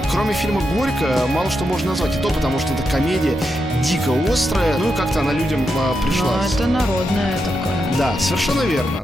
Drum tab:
CC |----------------|----------------|----------------|x---------------|
HH |x-x-x-x-x-x-x-x-|x-x-x-x-x-x-x-x-|x-x-x-x-x-x-x-x-|--x-x-x-x-x-x-x-|
SD |--------o-------|--------o--o----|--------o--o----|o---o---o---o---|
BD |o---o---------o-|o---o---------o-|o---o---------o-|o---------------|